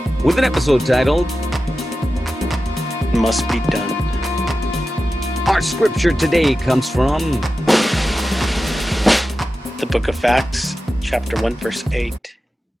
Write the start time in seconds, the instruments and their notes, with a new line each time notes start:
Already playing: string section A#3 D#4 C5
0.06 kick, mid tom, shaker
0.19 analog synth bass C2, closed hi-hat, muted conga
0.31 clap, open hi-hat, shaker
0.44 closed hi-hat, low conga, shaker
0.55 kick, clap, muted conga, high conga, shaker
0.69 closed hi-hat, high conga
0.80 open hi-hat, mid tom, muted conga, shaker
0.93 analog synth bass C2, closed hi-hat, shaker
1.04 analog synth bass C2, string section F4, kick, muted conga, high conga, shaker
1.18 closed hi-hat
1.29 open hi-hat, shaker
1.43 closed hi-hat, muted conga, shaker
1.54 kick, clap, shaker
1.67 analog synth bass G1, closed hi-hat, mid tom, muted conga
1.78 open hi-hat, high conga, shaker
1.92 closed hi-hat, muted conga, shaker
2.02 kick, high conga, low conga, shaker
2.16 analog synth bass D#2, closed hi-hat, muted conga
2.27 clap, open hi-hat, shaker
2.41 analog synth bass C2, closed hi-hat, high conga, low conga, shaker
2.52 kick, clap, muted conga, shaker
2.66 analog synth bass D#2, closed hi-hat
2.77 open hi-hat, mid tom, muted conga, shaker
2.91 closed hi-hat, shaker
3.01 analog synth bass C2, kick, muted conga, high conga, shaker
3.15 closed hi-hat
3.26 open hi-hat, shaker
3.40 closed hi-hat, muted conga, shaker
3.50 kick, clap, shaker
3.64 analog synth bass G1, closed hi-hat, mid tom, muted conga
3.75 open hi-hat, high conga, shaker
3.89 closed hi-hat, muted conga, shaker
4.00 kick, mid tom, shaker
4.13 analog synth bass C2, closed hi-hat, muted conga
4.24 clap, open hi-hat, shaker
4.38 closed hi-hat, low conga, shaker
4.49 kick, clap, muted conga, high conga, shaker
4.62 analog synth bass A#1, closed hi-hat, high conga
4.74 analog synth bass G1, open hi-hat, mid tom, muted conga, shaker
4.87 closed hi-hat, shaker
4.98 analog synth bass C2, kick, muted conga, high conga, shaker
5.12 closed hi-hat
5.22 open hi-hat, shaker
5.36 closed hi-hat, muted conga, shaker
5.47 kick, clap, shaker
5.61 analog synth bass G1, closed hi-hat, mid tom, muted conga
5.72 open hi-hat, high conga, shaker
5.85 closed hi-hat, muted conga, shaker
5.96 kick, high conga, low conga, shaker
6.10 analog synth bass D#2, closed hi-hat, muted conga
6.21 clap, open hi-hat, shaker
6.35 analog synth bass C2, closed hi-hat, high conga, low conga, shaker
6.45 kick, clap, muted conga, shaker
6.59 analog synth bass D#2, closed hi-hat
6.70 open hi-hat, mid tom, muted conga, shaker
6.84 closed hi-hat, shaker
6.95 analog synth bass C2, kick, muted conga, high conga, shaker
7.08 closed hi-hat
7.19 open hi-hat, shaker
7.33 closed hi-hat, muted conga, shaker
7.44 kick, clap, shaker
7.58 analog synth bass G1, closed hi-hat, mid tom, muted conga
7.68 open hi-hat, high conga, shaker
7.82 closed hi-hat, muted conga, shaker
7.93 kick, mid tom, shaker
8.07 analog synth bass C2, closed hi-hat, muted conga
8.18 clap, open hi-hat, shaker
8.31 closed hi-hat, low conga, shaker
8.42 kick, clap, muted conga, high conga, shaker
8.56 closed hi-hat, high conga
8.67 analog synth bass G1, open hi-hat, mid tom, muted conga, shaker
8.80 analog synth bass G1, closed hi-hat, shaker
8.92 analog synth bass C2, kick, muted conga, high conga, shaker
9.05 closed hi-hat
9.17 shaker
9.30 closed hi-hat, muted conga, shaker
9.40 kick, clap, shaker
9.54 analog synth bass G1, closed hi-hat
9.65 high conga, shaker
9.79 closed hi-hat, muted conga, shaker
9.90 kick, high conga, shaker
10.03 analog synth bass D#2, closed hi-hat
10.15 muted conga, shaker
10.28 analog synth bass C2, closed hi-hat, high conga, shaker
10.39 kick, clap, shaker
10.53 analog synth bass D#2, closed hi-hat, muted conga
10.63 mid tom, low conga, shaker
10.77 closed hi-hat, shaker
10.88 analog synth bass C2, kick, muted conga, high conga, shaker
11.02 closed hi-hat
11.13 shaker
11.26 closed hi-hat, muted conga, shaker
11.37 kick, clap, shaker
11.51 analog synth bass G1, closed hi-hat
11.62 high conga, low conga, shaker
11.76 closed hi-hat, muted conga, shaker
11.86 kick, mid tom, shaker
12.00 analog synth bass C2, closed hi-hat
12.12 muted conga, shaker